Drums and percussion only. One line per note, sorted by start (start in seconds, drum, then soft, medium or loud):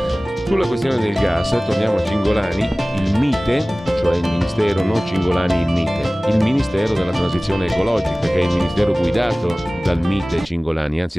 0.02 low conga medium
0.10 kick medium
0.10 closed hi-hat medium
0.10 shekere medium
0.20 high conga medium
0.20 low conga soft
0.25 closed hi-hat soft
0.25 low agogo medium
0.37 muted conga medium
0.37 shekere medium
0.45 closed hi-hat soft
0.45 high conga medium
0.45 low conga medium
0.56 low conga soft
0.63 snare medium
0.63 closed hi-hat medium
0.63 low agogo medium
0.63 shekere medium
0.74 high conga medium
0.82 closed hi-hat soft
0.82 muted conga loud
0.82 low conga loud
0.91 low conga soft
0.91 shekere medium
0.98 closed hi-hat soft
0.98 high conga medium
0.98 low conga soft
0.98 low agogo medium
0.98 shekere soft
1.17 kick medium
1.17 closed hi-hat medium
1.17 muted conga loud
1.17 low agogo medium
1.17 shekere medium
1.26 high conga medium
1.26 low conga medium
1.36 closed hi-hat soft
1.45 shekere medium
1.52 closed hi-hat soft
1.52 high conga medium
1.52 low agogo medium
1.62 muted conga medium
1.71 snare medium
1.71 closed hi-hat medium
1.71 low conga medium
1.71 shekere loud
1.81 high conga medium
1.88 closed hi-hat soft
1.88 low conga soft
1.88 low agogo medium
1.98 shekere medium
2.07 closed hi-hat soft
2.07 muted conga medium
2.07 high conga medium
2.07 low agogo medium
2.16 low conga medium
2.24 kick medium
2.24 closed hi-hat medium
2.24 shekere medium
2.33 high conga medium
2.33 low conga soft
2.33 shekere soft
2.42 closed hi-hat soft
2.42 low agogo medium
2.42 shekere soft
2.52 muted conga medium
2.52 shekere medium
2.61 closed hi-hat medium
2.61 high conga medium
2.61 low conga medium
2.70 low conga soft
2.79 snare medium
2.79 closed hi-hat medium
2.79 low agogo medium
2.79 shekere medium
2.89 high conga medium
2.97 closed hi-hat medium
2.97 muted conga medium
2.97 low conga loud
3.06 shekere medium
3.15 closed hi-hat medium
3.15 high conga medium
3.15 low agogo medium
3.32 kick medium
3.32 closed hi-hat medium
3.32 muted conga medium
3.32 low agogo medium
3.32 shekere loud
3.43 high conga medium
3.43 low conga medium
3.52 snare soft
3.52 closed hi-hat medium
3.59 shekere medium
3.69 closed hi-hat medium
3.69 high conga medium
3.69 low agogo medium
3.79 muted conga medium
3.86 snare medium
3.86 closed hi-hat medium
3.86 low conga medium
3.86 shekere loud
3.97 high conga medium
4.05 closed hi-hat soft
4.05 low conga soft
4.05 low agogo medium
4.14 shekere medium
4.24 closed hi-hat medium
4.24 muted conga medium
4.24 high conga medium
4.24 low agogo medium
4.35 low conga medium
4.41 kick medium
4.41 closed hi-hat medium
4.41 shekere medium
4.50 low conga soft
4.50 shekere soft
4.59 closed hi-hat soft
4.59 low agogo medium
4.59 shekere soft
4.68 muted conga medium
4.68 shekere medium
4.78 closed hi-hat medium
4.78 high conga loud
4.78 low conga medium
4.88 low conga soft
4.94 snare medium
4.94 closed hi-hat medium
4.94 low agogo medium
4.94 shekere medium
5.06 high conga medium
5.14 closed hi-hat soft
5.14 muted conga loud
5.14 low conga loud
5.22 shekere medium
5.31 closed hi-hat soft
5.31 high conga medium
5.31 low agogo medium
5.49 kick medium
5.49 closed hi-hat medium
5.49 muted conga loud
5.49 low agogo medium
5.49 shekere medium
5.59 high conga medium
5.59 low conga medium
5.68 closed hi-hat soft
5.76 shekere medium
5.86 closed hi-hat medium
5.86 high conga medium
5.86 low agogo medium
5.96 muted conga medium
6.03 snare medium
6.03 closed hi-hat medium
6.03 low conga medium
6.03 shekere medium
6.14 high conga medium
6.23 closed hi-hat soft
6.23 low conga soft
6.23 low agogo medium
6.31 shekere medium
6.41 closed hi-hat medium
6.41 muted conga medium
6.41 high conga loud
6.41 low agogo medium
6.51 low conga medium
6.58 kick medium
6.58 closed hi-hat medium
6.58 shekere medium
6.68 high conga medium
6.68 low conga soft
6.68 shekere soft
6.77 closed hi-hat medium
6.77 low agogo soft
6.77 shekere soft
6.86 muted conga medium
6.86 shekere medium
6.95 closed hi-hat medium
6.95 high conga medium
6.95 low conga medium
7.06 low conga soft
7.13 snare medium
7.13 closed hi-hat medium
7.13 low agogo medium
7.13 shekere medium
7.24 high conga medium
7.32 closed hi-hat soft
7.32 muted conga medium
7.32 low conga loud
7.42 shekere medium
7.50 closed hi-hat soft
7.50 high conga loud
7.50 low agogo medium
7.68 kick medium
7.68 closed hi-hat medium
7.68 muted conga loud
7.68 low agogo medium
7.68 shekere loud
7.79 high conga medium
7.79 low conga medium
7.87 snare soft
7.87 closed hi-hat soft
7.87 low conga soft
7.97 low conga soft
7.97 shekere medium
8.05 kick medium
8.05 closed hi-hat soft
8.05 high conga medium
8.05 low conga soft
8.05 low agogo medium
8.15 muted conga medium
8.22 snare medium
8.22 closed hi-hat medium
8.22 low conga loud
8.22 shekere loud
8.33 high conga medium
8.41 closed hi-hat soft
8.41 low conga soft
8.41 low agogo medium
8.41 shekere soft
8.50 low conga soft
8.50 shekere medium
8.60 kick medium
8.60 closed hi-hat soft
8.60 muted conga medium
8.60 high conga medium
8.60 low conga soft
8.60 low agogo medium
8.69 low conga medium
8.69 shekere soft
8.77 kick medium
8.77 closed hi-hat medium
8.77 shekere medium
8.87 high conga medium
8.95 closed hi-hat medium
8.95 low agogo medium
8.95 shekere soft
9.04 muted conga medium
9.04 shekere medium
9.12 closed hi-hat medium
9.12 high conga medium
9.12 low conga medium
9.12 shekere soft
9.30 snare medium
9.30 closed hi-hat medium
9.30 low agogo medium
9.30 shekere medium
9.39 high conga medium
9.39 shekere soft
9.50 closed hi-hat soft
9.50 muted conga medium
9.50 low conga medium
9.58 shekere medium
9.66 closed hi-hat medium
9.66 high conga medium
9.66 low agogo medium
9.83 kick medium
9.83 closed hi-hat medium
9.83 muted conga loud
9.83 low conga soft
9.83 low agogo medium
9.83 shekere loud
9.95 high conga medium
9.95 low conga medium
10.03 closed hi-hat soft
10.20 closed hi-hat soft
10.20 low conga soft
10.20 low agogo medium
10.20 shekere soft
10.29 muted conga medium
10.29 high conga medium
10.29 shekere medium
10.38 snare medium
10.38 closed hi-hat medium
10.38 low conga medium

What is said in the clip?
Sulla questione del gas, torniamo a Cingolani, il MITE, cioè il Ministero, non Cingolani il MITE, il Ministero della Transizione Ecologica, che è il ministero guidato dal MITE Cingolani, anzi